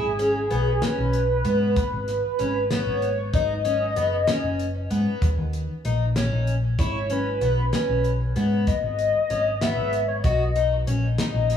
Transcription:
Already playing: picked electric bass G#1, analog synth lead G#4
0.19 twelve-string acoustic guitar C#4, closed hi-hat
0.50 picked electric bass B1, twelve-string acoustic guitar B3, closed hi-hat
0.82 twelve-string acoustic guitar C#4, analog synth lead B4, snare, closed hi-hat
0.98 picked electric bass B1
1.13 closed hi-hat
1.45 picked electric bass G#2, twelve-string acoustic guitar B3, closed hi-hat
1.76 analog synth lead B4, kick, closed hi-hat
1.93 picked electric bass G#1
2.08 snare, closed hi-hat
2.39 picked electric bass G#1, twelve-string acoustic guitar C#4, closed hi-hat
2.71 twelve-string acoustic guitar B3, analog synth lead C#5, snare, closed hi-hat
2.87 picked electric bass G#1
3.02 closed hi-hat
3.33 picked electric bass G#1, twelve-string acoustic guitar D#4, analog synth lead D#5, kick, closed hi-hat
3.65 twelve-string acoustic guitar C#4, closed hi-hat
3.96 picked electric bass F#1, twelve-string acoustic guitar B3, closed hi-hat
4.27 twelve-string acoustic guitar C#4, snare, closed hi-hat
4.44 picked electric bass F#1
4.59 closed hi-hat
4.90 picked electric bass G#2, twelve-string acoustic guitar B3, closed hi-hat
5.22 picked electric bass D#2, kick, closed hi-hat
5.38 picked electric bass D#2
5.53 closed hi-hat
5.85 picked electric bass A#1, twelve-string acoustic guitar D#4, closed hi-hat
6.16 twelve-string acoustic guitar C#4, snare, closed hi-hat
6.32 picked electric bass A#1
6.47 closed hi-hat
6.79 picked electric bass G#1, twelve-string acoustic guitar E4, analog synth lead C#5, kick, closed hi-hat
7.10 twelve-string acoustic guitar C#4, analog synth lead B4, closed hi-hat
7.41 picked electric bass B1, twelve-string acoustic guitar B3, closed hi-hat
7.73 twelve-string acoustic guitar C#4, analog synth lead B4, snare, closed hi-hat
7.89 picked electric bass B1
8.04 closed hi-hat
8.36 picked electric bass G#2, twelve-string acoustic guitar B3, snare, closed hi-hat
8.67 analog synth lead D#5, kick, snare, closed hi-hat
8.84 picked electric bass G#1
8.99 closed hi-hat
9.30 picked electric bass G#1, twelve-string acoustic guitar C#4, closed hi-hat
9.60 twelve-string acoustic guitar B3, analog synth lead E5, snare, closed hi-hat
9.77 picked electric bass G#1
9.93 closed hi-hat
10.08 analog synth lead C#5
10.24 picked electric bass B1, twelve-string acoustic guitar F#4, analog synth lead D#5, kick, closed hi-hat
10.56 twelve-string acoustic guitar D#4, closed hi-hat
10.87 picked electric bass A#1, twelve-string acoustic guitar C#4, closed hi-hat
11.18 twelve-string acoustic guitar D#4, analog synth lead D#5, snare, closed hi-hat
11.34 picked electric bass A#1
11.50 snare, closed hi-hat

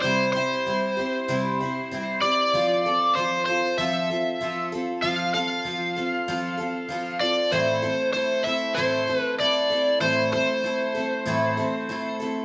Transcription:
0.02 twelve-string acoustic guitar C3 G3 C4 E4 G4, electric slide guitar C5
0.33 twelve-string acoustic guitar E4 G4, electric slide guitar C5
0.38 twelve-string acoustic guitar C4
0.66 twelve-string acoustic guitar G3 C4 E4 G4
0.97 twelve-string acoustic guitar C4 E4 G4
1.28 twelve-string acoustic guitar C3 G3 C4 E4 G4
1.61 twelve-string acoustic guitar C4 E4 G4
1.91 twelve-string acoustic guitar G3 C4 E4 G4
2.21 twelve-string acoustic guitar C4 E4 G4, electric slide guitar D5
2.53 twelve-string acoustic guitar F3 C4 F4 A4
2.86 twelve-string acoustic guitar C4 F4 A4
3.15 twelve-string acoustic guitar F3 C4 F4, electric slide guitar C5
3.20 twelve-string acoustic guitar A4
3.46 twelve-string acoustic guitar F4 A4, electric slide guitar C5
3.51 twelve-string acoustic guitar C4
3.78 twelve-string acoustic guitar F3 C4 F4 A4, electric slide guitar E5
4.10 twelve-string acoustic guitar C4 F4 A4
4.41 twelve-string acoustic guitar F3 C4 F4 A4
4.72 twelve-string acoustic guitar C4 F4 A4
5.02 twelve-string acoustic guitar F3 C4 F4 A4, electric slide guitar F5
5.34 twelve-string acoustic guitar C4 F4 A4, electric slide guitar F5
5.65 twelve-string acoustic guitar F3 C4 F4 A4
5.96 twelve-string acoustic guitar C4 F4 A4
6.28 twelve-string acoustic guitar F3 C4 F4 A4
6.58 twelve-string acoustic guitar C4 F4 A4
6.89 twelve-string acoustic guitar F3 C4 F4 A4
7.20 twelve-string acoustic guitar C4 F4 A4, electric slide guitar D5
7.52 twelve-string acoustic guitar A2 E3 A3 C4 E4 A4, electric slide guitar C5
7.82 twelve-string acoustic guitar A3 C4 E4 A4
8.13 twelve-string acoustic guitar A3 C4 E4 A4, electric slide guitar C5
8.44 twelve-string acoustic guitar C4 E4 A4, electric slide guitar E5
8.48 twelve-string acoustic guitar A3
8.74 twelve-string acoustic guitar A2 E3 A3 C4, electric slide guitar C5
8.79 twelve-string acoustic guitar E4 A4
9.07 twelve-string acoustic guitar A3 C4 E4 A4
9.17 electric slide guitar B4
9.38 twelve-string acoustic guitar A3 C4 E4 A4, electric slide guitar D5
9.70 twelve-string acoustic guitar A3 C4 E4 A4
10.00 twelve-string acoustic guitar A2 E3 A3 C4 E4 A4, electric slide guitar C5
10.32 twelve-string acoustic guitar A3 C4 E4 A4, electric slide guitar C5
10.63 twelve-string acoustic guitar A3 C4 E4 A4
10.95 twelve-string acoustic guitar A3 C4 E4 A4
11.26 twelve-string acoustic guitar A2 E3 A3 C4 E4 A4
11.57 twelve-string acoustic guitar A3 C4 E4 A4
11.89 twelve-string acoustic guitar A3 C4 E4 A4
12.20 twelve-string acoustic guitar A3 C4 E4 A4

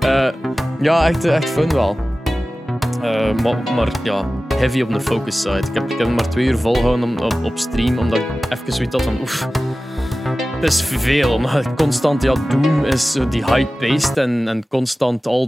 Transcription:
0.02 analog synth bass C2, analog synth pad C3 G3 E4, synth stab C4 E4 G4 C5, cajon bass
0.16 cajon slap
0.30 cajon slap
0.44 analog synth bass C3, cajon slap
0.58 analog synth bass C3, cajon bass, cajon slap
0.72 cajon slap
0.86 cajon slap
1.00 analog synth bass C2, cajon slap
1.14 analog synth bass C3, cajon bass
1.28 analog synth bass C3
1.42 synth stab C4 E4 G4 C5, cajon slap
1.56 analog synth bass C2, cajon slap
1.70 analog synth bass E2, cajon bass, cajon slap
1.84 cajon slap
1.98 analog synth bass A#1, cajon slap
2.12 cajon slap
2.26 analog synth bass B1, analog synth pad D#3 B3 C#4, synth stab C#4 D#4 F#4 B4, cajon bass
2.41 cajon slap
2.55 cajon slap
2.68 analog synth bass B2, cajon slap
2.82 analog synth bass B2, cajon bass, cajon slap
2.97 cajon slap
3.10 cajon slap
3.25 analog synth bass B1, cajon slap
3.39 analog synth bass B2, cajon bass
3.52 analog synth bass B2, cajon slap
3.66 synth stab C#4 D#4 F#4 B4, cajon slap
3.80 analog synth bass C#2, cajon slap
3.95 cajon bass, cajon slap
4.09 cajon slap
4.23 analog synth bass C2, cajon slap
4.37 cajon slap
4.50 analog synth bass C#2, analog synth pad C#3 G#3 E4, synth stab C#4 E4 G#4 C#5, cajon bass
4.65 cajon slap
4.79 cajon slap
4.93 analog synth bass C#3, cajon slap
5.07 analog synth bass C#3, cajon bass, cajon slap
5.21 cajon slap
5.35 cajon slap
5.49 analog synth bass C#2, cajon slap
5.63 analog synth bass C#3, cajon bass
5.77 analog synth bass C#3, cajon slap
5.91 synth stab C#4 E4 G#4 C#5, cajon slap
6.05 analog synth bass C#2, cajon slap
6.19 analog synth bass E2, cajon bass, cajon slap
6.33 cajon slap
6.47 analog synth bass D#2, cajon slap
6.61 cajon slap
6.75 analog synth bass E1, analog synth pad E3 B3 G#4, synth stab B3 E4 G#4 B4, cajon bass
6.89 cajon slap
7.03 cajon slap
7.17 analog synth bass E2, cajon slap
7.31 analog synth bass E2, cajon bass, cajon slap
7.45 cajon slap
7.59 cajon slap
7.73 analog synth bass E1, cajon slap
7.87 analog synth bass E2, cajon bass
8.01 analog synth bass E2, cajon slap
8.15 synth stab B3 E4 G#4 B4, cajon slap
8.29 analog synth bass C#2, cajon slap
8.43 cajon bass, cajon slap
8.57 cajon slap
8.71 analog synth bass B1, cajon slap
8.85 cajon slap
8.99 analog synth bass C2, analog synth pad C3 G3 E4, synth stab C4 E4 G4 C5, cajon bass
9.13 cajon slap
9.27 cajon slap
9.41 analog synth bass C3, cajon slap
9.55 analog synth bass C3, cajon bass, cajon slap
9.69 cajon slap
9.83 cajon slap
9.97 analog synth bass C2, cajon slap
10.12 analog synth bass C3, cajon bass
10.25 analog synth bass C3
10.39 synth stab C4 E4 G4 C5, cajon slap
10.53 analog synth bass C2, cajon slap
10.67 analog synth bass E2, cajon bass, cajon slap
10.81 cajon slap
10.96 analog synth bass A#1, cajon slap
11.09 cajon slap
11.23 analog synth bass B1, analog synth pad D#3 B3 C#4, synth stab C#4 D#4 F#4 B4, cajon bass
11.38 cajon slap
11.52 cajon slap
11.66 analog synth bass B2, cajon slap
11.79 analog synth bass B2, cajon bass, cajon slap
11.94 cajon slap
12.08 cajon slap
12.22 analog synth bass B1, cajon slap
12.36 analog synth bass B2, cajon bass
12.50 analog synth bass B2, cajon slap
12.64 synth stab C#4 D#4 F#4 C#5, cajon slap
12.78 analog synth bass C#2, cajon slap
12.92 cajon bass, cajon slap
13.06 cajon slap
13.20 analog synth bass C2, cajon slap
13.34 cajon slap
13.48 analog synth bass C#2, analog synth pad C#3 G#3 E4, synth stab C#4 E4 G#4 C#5, cajon bass
13.62 cajon slap
13.76 cajon slap
13.90 analog synth bass C#3, cajon slap
14.04 analog synth bass C#3, cajon bass, cajon slap

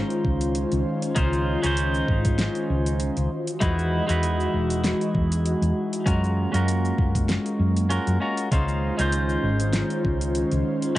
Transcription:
Already playing: analog synth pad D#3 C#4 F4 C5, clean electric guitar G#3 C#4 D#4 F4 C5
0.10 closed hi-hat, shaker
0.25 fretless electric bass C#2, kick
0.41 closed hi-hat, shaker
0.55 closed hi-hat, shaker
0.72 fretless electric bass C#2, closed hi-hat, shaker
1.02 closed hi-hat, shaker
1.15 fretless electric bass C#2, clean electric guitar G#3 C#4 D#4 F4 C5, kick, closed hi-hat, shaker
1.33 shaker
1.62 fretless electric bass C#2, clean electric guitar G#3 C#4 D#4 F4, closed hi-hat, shaker
1.66 clean electric guitar C5
1.77 closed hi-hat, shaker
1.94 shaker
2.08 fretless electric bass G#1, kick
2.25 kick, closed hi-hat, shaker
2.39 snare, closed hi-hat, shaker
2.55 closed hi-hat, shaker
2.70 fretless electric bass C#2
2.86 closed hi-hat, shaker
3.00 closed hi-hat, shaker
3.17 fretless electric bass C#2, closed hi-hat, shaker
3.30 analog synth pad E3 G#3 F#4 D#5
3.47 closed hi-hat, shaker
3.60 fretless electric bass E2, clean electric guitar G#3 D#4 E4 F#4 B4, kick, closed hi-hat, shaker
3.79 shaker
4.07 fretless electric bass E2, clean electric guitar G#3 D#4 E4 F#4, closed hi-hat, shaker
4.11 clean electric guitar B4
4.23 closed hi-hat, shaker
4.40 shaker
4.54 fretless electric bass E1
4.70 closed hi-hat, shaker
4.84 snare, closed hi-hat, shaker
5.01 closed hi-hat, shaker
5.15 fretless electric bass E2, kick
5.32 closed hi-hat, shaker
5.46 closed hi-hat, shaker
5.62 fretless electric bass E2, closed hi-hat, shaker
5.93 closed hi-hat, shaker
6.06 fretless electric bass F#2, clean electric guitar G#3 C#4 F4 F#4 A#4, analog synth pad A#3, kick, closed hi-hat, shaker
6.24 shaker
6.52 fretless electric bass F#2, clean electric guitar G#3 C#4 F4 F#4, closed hi-hat, shaker
6.56 clean electric guitar A#4
6.68 closed hi-hat, shaker
6.85 shaker
6.98 fretless electric bass F#1, kick
7.15 kick, closed hi-hat, shaker
7.29 snare, closed hi-hat, shaker
7.46 closed hi-hat, shaker
7.59 fretless electric bass F#2
7.77 closed hi-hat, shaker
7.90 clean electric guitar G#3 C#4 F4 F#4 A#4, closed hi-hat, shaker
8.07 fretless electric bass F#2, closed hi-hat, shaker
8.20 clean electric guitar G#3 C#4 F4 F#4 A#4
8.37 closed hi-hat, shaker
8.50 fretless electric bass C#2, analog synth pad D#3 C#4 F4 C5, clean electric guitar G#3 C#4 D#4 F4 C5, kick, closed hi-hat, shaker
8.68 shaker
8.97 fretless electric bass C#2, clean electric guitar G#3 C#4 D#4 F4, closed hi-hat, shaker
9.01 clean electric guitar C5
9.12 closed hi-hat, shaker
9.29 shaker
9.43 fretless electric bass G#1
9.60 closed hi-hat, shaker
9.73 snare, closed hi-hat, shaker
9.90 closed hi-hat, shaker
10.05 fretless electric bass C#2, kick
10.21 closed hi-hat, shaker
10.35 closed hi-hat, shaker
10.52 fretless electric bass C#2, closed hi-hat, shaker
10.82 closed hi-hat, shaker

